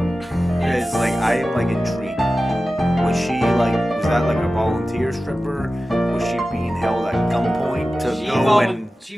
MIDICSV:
0, 0, Header, 1, 2, 480
1, 0, Start_track
1, 0, Key_signature, -2, "major"
1, 0, Tempo, 310078
1, 1438, Time_signature, 4, 2, 24, 8
1, 14031, End_track
2, 0, Start_track
2, 0, Title_t, "Grand piano"
2, 0, Program_c, 0, 0
2, 0, Control_c, 0, 64, 127
2, 0, Note_on_c, 0, 53, 40
2, 0, Note_on_c, 0, 62, 42
2, 0, Note_on_c, 0, 70, 73
2, 0, Note_on_c, 0, 74, 73
2, 0, Note_on_c, 0, 77, 93
2, 2, Note_on_c, 0, 58, 39
2, 17, Control_c, 0, 64, 0
2, 252, Note_off_c, 0, 53, 0
2, 262, Note_off_c, 0, 62, 0
2, 265, Note_off_c, 0, 58, 0
2, 472, Note_on_c, 0, 29, 61
2, 482, Note_on_c, 0, 41, 67
2, 701, Note_off_c, 0, 70, 0
2, 702, Note_off_c, 0, 74, 0
2, 735, Control_c, 0, 64, 127
2, 755, Note_off_c, 0, 77, 0
2, 761, Note_on_c, 0, 75, 68
2, 883, Note_off_c, 0, 29, 0
2, 888, Note_off_c, 0, 41, 0
2, 948, Note_on_c, 0, 53, 39
2, 955, Note_on_c, 0, 57, 38
2, 960, Note_off_c, 0, 75, 0
2, 962, Note_on_c, 0, 79, 88
2, 963, Note_on_c, 0, 60, 41
2, 979, Control_c, 0, 64, 0
2, 1214, Note_off_c, 0, 53, 0
2, 1220, Note_off_c, 0, 57, 0
2, 1226, Note_off_c, 0, 60, 0
2, 1241, Note_off_c, 0, 79, 0
2, 1249, Note_on_c, 0, 77, 76
2, 1428, Note_on_c, 0, 34, 63
2, 1430, Note_on_c, 0, 46, 73
2, 1443, Note_off_c, 0, 77, 0
2, 1444, Note_on_c, 0, 79, 100
2, 1461, Note_on_c, 0, 74, 75
2, 1465, Note_on_c, 0, 70, 74
2, 1701, Control_c, 0, 64, 127
2, 1711, Note_off_c, 0, 74, 0
2, 1713, Note_off_c, 0, 70, 0
2, 1721, Note_off_c, 0, 79, 0
2, 1738, Note_on_c, 0, 77, 73
2, 1839, Note_off_c, 0, 34, 0
2, 1841, Note_off_c, 0, 46, 0
2, 1925, Note_off_c, 0, 77, 0
2, 1930, Note_on_c, 0, 53, 37
2, 1931, Control_c, 0, 64, 0
2, 1939, Note_on_c, 0, 62, 45
2, 1941, Note_on_c, 0, 58, 42
2, 1948, Note_on_c, 0, 77, 83
2, 1963, Note_on_c, 0, 74, 61
2, 1967, Note_on_c, 0, 70, 62
2, 2190, Note_off_c, 0, 53, 0
2, 2196, Note_off_c, 0, 62, 0
2, 2198, Note_off_c, 0, 58, 0
2, 2202, Note_off_c, 0, 74, 0
2, 2204, Note_off_c, 0, 70, 0
2, 2213, Note_off_c, 0, 77, 0
2, 2216, Note_on_c, 0, 73, 87
2, 2237, Note_on_c, 0, 70, 59
2, 2240, Note_on_c, 0, 67, 60
2, 2410, Note_on_c, 0, 46, 72
2, 2416, Note_on_c, 0, 34, 63
2, 2658, Control_c, 0, 64, 127
2, 2664, Note_off_c, 0, 70, 0
2, 2665, Note_off_c, 0, 67, 0
2, 2685, Note_off_c, 0, 73, 0
2, 2702, Note_on_c, 0, 75, 82
2, 2811, Note_off_c, 0, 46, 0
2, 2815, Note_off_c, 0, 34, 0
2, 2890, Control_c, 0, 64, 0
2, 2896, Note_on_c, 0, 55, 42
2, 2898, Note_on_c, 0, 58, 47
2, 2900, Note_on_c, 0, 64, 47
2, 3154, Note_off_c, 0, 55, 0
2, 3155, Note_off_c, 0, 58, 0
2, 3156, Note_off_c, 0, 64, 0
2, 3168, Note_off_c, 0, 75, 0
2, 3194, Note_on_c, 0, 76, 80
2, 3364, Note_on_c, 0, 48, 75
2, 3369, Note_on_c, 0, 36, 71
2, 3373, Note_off_c, 0, 76, 0
2, 3387, Note_on_c, 0, 81, 115
2, 3398, Note_on_c, 0, 75, 79
2, 3407, Note_on_c, 0, 77, 86
2, 3598, Control_c, 0, 64, 127
2, 3638, Note_off_c, 0, 75, 0
2, 3643, Note_off_c, 0, 77, 0
2, 3651, Note_off_c, 0, 81, 0
2, 3671, Note_on_c, 0, 79, 105
2, 3767, Note_off_c, 0, 48, 0
2, 3770, Note_off_c, 0, 36, 0
2, 3835, Note_off_c, 0, 79, 0
2, 3841, Note_on_c, 0, 53, 56
2, 3847, Note_on_c, 0, 57, 51
2, 3857, Control_c, 0, 64, 0
2, 3858, Note_on_c, 0, 79, 108
2, 3859, Note_on_c, 0, 63, 58
2, 4102, Note_off_c, 0, 53, 0
2, 4107, Note_off_c, 0, 57, 0
2, 4116, Note_off_c, 0, 63, 0
2, 4123, Note_on_c, 0, 75, 95
2, 4126, Note_off_c, 0, 79, 0
2, 4304, Note_on_c, 0, 29, 81
2, 4305, Note_on_c, 0, 41, 85
2, 4317, Note_off_c, 0, 75, 0
2, 4320, Note_on_c, 0, 79, 107
2, 4563, Control_c, 0, 64, 127
2, 4596, Note_off_c, 0, 79, 0
2, 4599, Note_on_c, 0, 77, 102
2, 4620, Note_on_c, 0, 72, 76
2, 4624, Note_on_c, 0, 69, 75
2, 4715, Note_off_c, 0, 29, 0
2, 4715, Note_off_c, 0, 41, 0
2, 4789, Note_on_c, 0, 55, 51
2, 4790, Note_on_c, 0, 57, 54
2, 4797, Note_on_c, 0, 63, 64
2, 4813, Control_c, 0, 64, 0
2, 5053, Note_off_c, 0, 55, 0
2, 5053, Note_off_c, 0, 72, 0
2, 5054, Note_off_c, 0, 57, 0
2, 5055, Note_off_c, 0, 69, 0
2, 5059, Note_off_c, 0, 63, 0
2, 5075, Note_off_c, 0, 77, 0
2, 5092, Note_on_c, 0, 79, 102
2, 5259, Note_off_c, 0, 79, 0
2, 5277, Note_on_c, 0, 34, 80
2, 5278, Note_on_c, 0, 46, 92
2, 5283, Note_on_c, 0, 79, 122
2, 5303, Note_on_c, 0, 70, 97
2, 5307, Note_on_c, 0, 74, 95
2, 5522, Control_c, 0, 64, 127
2, 5549, Note_off_c, 0, 70, 0
2, 5551, Note_off_c, 0, 74, 0
2, 5557, Note_off_c, 0, 79, 0
2, 5569, Note_on_c, 0, 77, 86
2, 5682, Note_off_c, 0, 34, 0
2, 5683, Note_off_c, 0, 46, 0
2, 5751, Note_off_c, 0, 77, 0
2, 5761, Note_on_c, 0, 53, 48
2, 5762, Note_on_c, 0, 58, 50
2, 5770, Control_c, 0, 64, 0
2, 5770, Note_on_c, 0, 62, 50
2, 5774, Note_on_c, 0, 77, 106
2, 5784, Note_on_c, 0, 70, 71
2, 5794, Note_on_c, 0, 74, 74
2, 6021, Note_off_c, 0, 74, 0
2, 6022, Note_off_c, 0, 53, 0
2, 6023, Note_off_c, 0, 58, 0
2, 6029, Note_off_c, 0, 62, 0
2, 6029, Note_off_c, 0, 70, 0
2, 6043, Note_off_c, 0, 77, 0
2, 6044, Note_on_c, 0, 74, 91
2, 6233, Note_on_c, 0, 51, 66
2, 6237, Note_off_c, 0, 74, 0
2, 6237, Note_on_c, 0, 55, 44
2, 6239, Note_on_c, 0, 39, 85
2, 6243, Note_on_c, 0, 75, 105
2, 6252, Note_on_c, 0, 58, 47
2, 6256, Note_on_c, 0, 62, 46
2, 6266, Note_on_c, 0, 70, 72
2, 6273, Note_on_c, 0, 67, 73
2, 6483, Control_c, 0, 64, 127
2, 6499, Note_off_c, 0, 55, 0
2, 6510, Note_off_c, 0, 58, 0
2, 6510, Note_off_c, 0, 70, 0
2, 6513, Note_off_c, 0, 62, 0
2, 6514, Note_off_c, 0, 67, 0
2, 6517, Note_off_c, 0, 75, 0
2, 6540, Note_on_c, 0, 74, 85
2, 6640, Note_off_c, 0, 51, 0
2, 6643, Note_off_c, 0, 39, 0
2, 6724, Note_off_c, 0, 74, 0
2, 6730, Control_c, 0, 64, 0
2, 6739, Note_on_c, 0, 41, 69
2, 6739, Note_on_c, 0, 57, 41
2, 6740, Note_on_c, 0, 53, 36
2, 6744, Note_on_c, 0, 29, 61
2, 6751, Note_on_c, 0, 72, 84
2, 6770, Note_on_c, 0, 65, 64
2, 6778, Note_on_c, 0, 69, 61
2, 6960, Control_c, 0, 64, 127
2, 6995, Note_off_c, 0, 53, 0
2, 6995, Note_off_c, 0, 57, 0
2, 7040, Note_off_c, 0, 65, 0
2, 7044, Note_off_c, 0, 69, 0
2, 7050, Note_off_c, 0, 72, 0
2, 7069, Note_on_c, 0, 69, 73
2, 7134, Note_off_c, 0, 41, 0
2, 7137, Note_off_c, 0, 29, 0
2, 7203, Note_on_c, 0, 46, 58
2, 7209, Note_off_c, 0, 69, 0
2, 7211, Control_c, 0, 64, 0
2, 7215, Note_on_c, 0, 70, 67
2, 7235, Note_on_c, 0, 62, 53
2, 7239, Note_on_c, 0, 65, 56
2, 7441, Control_c, 0, 64, 127
2, 7581, Note_off_c, 0, 46, 0
2, 7671, Note_on_c, 0, 43, 53
2, 7674, Note_on_c, 0, 31, 49
2, 7690, Control_c, 0, 64, 0
2, 8031, Note_off_c, 0, 43, 0
2, 8032, Note_off_c, 0, 31, 0
2, 8148, Note_on_c, 0, 33, 53
2, 8148, Note_on_c, 0, 45, 47
2, 8509, Note_off_c, 0, 33, 0
2, 8509, Note_off_c, 0, 45, 0
2, 8591, Note_off_c, 0, 62, 0
2, 8593, Note_off_c, 0, 65, 0
2, 8630, Note_on_c, 0, 48, 53
2, 8638, Note_on_c, 0, 36, 56
2, 8643, Note_off_c, 0, 70, 0
2, 8990, Note_off_c, 0, 48, 0
2, 8995, Note_off_c, 0, 36, 0
2, 9127, Note_on_c, 0, 34, 66
2, 9127, Note_on_c, 0, 46, 68
2, 9142, Note_on_c, 0, 74, 93
2, 9159, Note_on_c, 0, 65, 60
2, 9163, Note_on_c, 0, 70, 65
2, 9373, Control_c, 0, 64, 127
2, 9398, Note_off_c, 0, 65, 0
2, 9400, Note_off_c, 0, 70, 0
2, 9407, Note_off_c, 0, 74, 0
2, 9421, Note_on_c, 0, 75, 78
2, 9528, Note_off_c, 0, 34, 0
2, 9529, Note_off_c, 0, 46, 0
2, 9596, Note_on_c, 0, 58, 38
2, 9597, Note_on_c, 0, 53, 35
2, 9605, Note_off_c, 0, 75, 0
2, 9606, Control_c, 0, 64, 0
2, 9608, Note_on_c, 0, 77, 81
2, 9614, Note_on_c, 0, 65, 42
2, 9625, Note_on_c, 0, 70, 66
2, 9625, Note_on_c, 0, 74, 64
2, 9859, Note_off_c, 0, 58, 0
2, 9860, Note_off_c, 0, 53, 0
2, 9870, Note_off_c, 0, 74, 0
2, 9871, Note_off_c, 0, 70, 0
2, 9872, Note_off_c, 0, 65, 0
2, 9881, Note_off_c, 0, 77, 0
2, 9884, Note_on_c, 0, 84, 94
2, 9908, Note_on_c, 0, 77, 66
2, 10069, Note_on_c, 0, 41, 55
2, 10073, Note_on_c, 0, 29, 61
2, 10339, Note_off_c, 0, 77, 0
2, 10344, Note_on_c, 0, 82, 74
2, 10359, Note_off_c, 0, 84, 0
2, 10479, Note_off_c, 0, 41, 0
2, 10481, Note_off_c, 0, 29, 0
2, 10542, Note_on_c, 0, 53, 46
2, 10548, Note_off_c, 0, 82, 0
2, 10549, Note_on_c, 0, 58, 45
2, 10551, Note_on_c, 0, 65, 48
2, 10554, Note_on_c, 0, 79, 101
2, 10570, Note_on_c, 0, 74, 72
2, 10581, Note_on_c, 0, 70, 68
2, 10810, Note_off_c, 0, 53, 0
2, 10814, Note_off_c, 0, 58, 0
2, 10816, Note_off_c, 0, 65, 0
2, 11009, Note_off_c, 0, 74, 0
2, 11015, Note_off_c, 0, 70, 0
2, 11016, Note_on_c, 0, 34, 73
2, 11026, Note_on_c, 0, 46, 78
2, 11035, Note_off_c, 0, 79, 0
2, 11038, Note_on_c, 0, 78, 90
2, 11050, Note_on_c, 0, 70, 70
2, 11055, Note_on_c, 0, 75, 67
2, 11298, Control_c, 0, 64, 127
2, 11304, Note_off_c, 0, 70, 0
2, 11307, Note_off_c, 0, 75, 0
2, 11317, Note_off_c, 0, 78, 0
2, 11322, Note_on_c, 0, 77, 87
2, 11433, Note_off_c, 0, 34, 0
2, 11438, Note_off_c, 0, 46, 0
2, 11505, Note_on_c, 0, 54, 46
2, 11505, Note_on_c, 0, 58, 44
2, 11508, Note_on_c, 0, 63, 48
2, 11516, Note_on_c, 0, 78, 96
2, 11518, Note_off_c, 0, 77, 0
2, 11528, Control_c, 0, 64, 0
2, 11535, Note_on_c, 0, 75, 75
2, 11537, Note_on_c, 0, 70, 71
2, 11772, Note_off_c, 0, 54, 0
2, 11773, Note_off_c, 0, 58, 0
2, 11775, Note_off_c, 0, 63, 0
2, 11782, Note_off_c, 0, 75, 0
2, 11789, Note_off_c, 0, 70, 0
2, 11797, Note_off_c, 0, 78, 0
2, 11805, Note_on_c, 0, 75, 82
2, 11832, Note_on_c, 0, 66, 64
2, 11835, Note_on_c, 0, 70, 61
2, 11993, Note_on_c, 0, 39, 62
2, 11994, Note_on_c, 0, 51, 55
2, 12263, Note_off_c, 0, 66, 0
2, 12265, Note_off_c, 0, 70, 0
2, 12278, Note_on_c, 0, 78, 72
2, 12282, Note_off_c, 0, 75, 0
2, 12303, Note_on_c, 0, 70, 54
2, 12309, Note_on_c, 0, 75, 59
2, 12404, Note_off_c, 0, 39, 0
2, 12404, Note_off_c, 0, 51, 0
2, 12479, Note_on_c, 0, 54, 39
2, 12489, Note_on_c, 0, 58, 36
2, 12492, Note_on_c, 0, 63, 42
2, 12735, Note_off_c, 0, 78, 0
2, 12739, Note_off_c, 0, 70, 0
2, 12742, Note_off_c, 0, 75, 0
2, 12743, Note_off_c, 0, 54, 0
2, 12751, Note_off_c, 0, 58, 0
2, 12753, Note_off_c, 0, 63, 0
2, 12758, Note_on_c, 0, 78, 58
2, 12907, Note_on_c, 0, 53, 67
2, 12910, Note_on_c, 0, 46, 85
2, 12911, Note_on_c, 0, 62, 68
2, 12918, Note_on_c, 0, 70, 66
2, 12921, Note_on_c, 0, 65, 70
2, 12924, Note_on_c, 0, 74, 66
2, 12943, Note_on_c, 0, 82, 55
2, 12958, Note_off_c, 0, 78, 0
2, 13148, Control_c, 0, 64, 127
2, 13230, Note_off_c, 0, 53, 0
2, 13232, Note_off_c, 0, 46, 0
2, 13232, Note_off_c, 0, 62, 0
2, 13236, Note_off_c, 0, 70, 0
2, 13238, Note_off_c, 0, 65, 0
2, 13239, Note_off_c, 0, 74, 0
2, 13250, Note_off_c, 0, 82, 0
2, 13324, Control_c, 0, 64, 0
2, 14031, End_track
0, 0, End_of_file